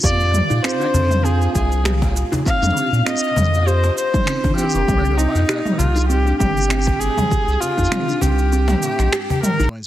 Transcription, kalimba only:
X:1
M:4/4
L:1/16
Q:"Swing 16ths" 1/4=99
K:Cm
V:1 name="Kalimba"
G z2 E C D C z C4 G z2 E | C D C z C4 G z2 E C D C z | C4 G z2 E C D C z C4 | G z2 E C D C z C4 G z2 E |]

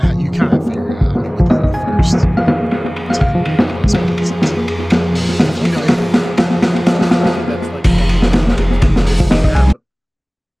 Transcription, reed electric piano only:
X:1
M:4/4
L:1/16
Q:"Swing 16ths" 1/4=123
K:Fm
V:1 name="Reed electric piano" clef=bass
F,4 E, B, z4 z F, E, E z A, | F,4 E, B, z4 z F, E, E z A, | F,4 E, B, z2 F,4 E, B, z2 | F,4 F,4 F,2 F,2 z4 |
F,4 E, B, z4 z F, E, E z A, |]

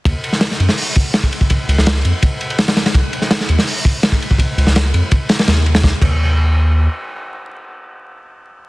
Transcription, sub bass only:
X:1
M:4/4
L:1/16
Q:1/4=166
K:Ebdor
V:1 name="Sub bass" clef=bass
E,, z4 z G,, z8 z | z2 D,, D,,3 F,, z8 z | C,, z4 z E,, z8 z | z2 D,, D,,3 F,, z4 z E,,4 |
E,, z E,,8- E,,2 z4 | z16 |]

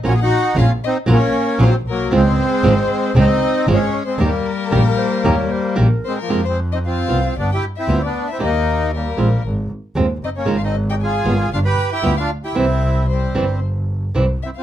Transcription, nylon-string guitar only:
X:1
M:4/4
L:1/8
Q:1/4=115
K:Ebmix
V:1 name="Nylon-string guitar"
[_G,B,DF] z [G,B,DF] z [G,B,DF] z [G,B,DF] z | [D,F,A,CF] z [D,F,A,CF] z [D,F,A,CF] z [D,F,A,CF] z | [E,G,B,EG] z [E,G,B,EG] z [E,G,B,EG] z [E,G,B,EG] z | [K:Fm] [C,E,A,CF] z2 [G,=B,F] z2 [G,B,F] z |
[E,G,B,EG] z2 [A,CF] z2 [A,CF] z | [D,E,A,EF] z2 [G,=B,F] z2 [G,B,F] z | [C,=E,G,C=E] z2 [C,E,G,CE] z2 [C,E,G,CE] z |]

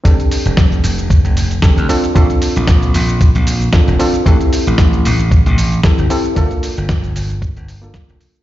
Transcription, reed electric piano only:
X:1
M:4/4
L:1/16
Q:"Swing 16ths" 1/4=114
K:F
V:1 name="Reed electric piano"
[CDGA]12 [CDGA]2 [CDFA]2 | [CDFA]12 [CDFA]2 [CDFA]2 | [CEGA]12 [CEGA]2 [CEGA]2 | [B,DFA]8- [B,DFA]3 [B,DFA]4- [B,DFA] |]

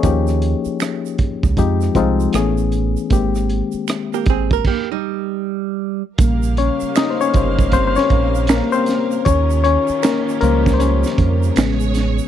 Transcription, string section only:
X:1
M:4/4
L:1/8
Q:"Swing 16ths" 1/4=78
K:Bbdor
V:1 name="String section"
z8 | z8 | [B,GBf]8 | [E,DFG]6 [^G,^G^c]2 |]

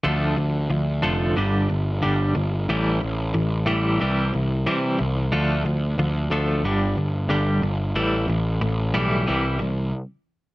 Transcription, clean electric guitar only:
X:1
M:4/4
L:1/8
Q:1/4=91
K:Dm
V:1 name="Clean electric guitar" clef=bass
[D,F,A,] [D,F,] [D,F,] [D,F,A,] [G,,D,G,] [G,,D,] [G,,D,G,] [G,,D,] | [A,,E,G,] [A,,E,] [A,,E,] [A,,E,G,] [C,E,G,] [C,E,] [C,E,G,] [C,E,] | [D,F,A,] [D,F,] [D,F,] [D,F,A,] [G,,D,G,] [G,,D,] [G,,D,G,] [G,,D,] | [A,,E,G,] [A,,E,] [A,,E,] [A,,E,G,] [C,E,G,] [C,E,] z2 |]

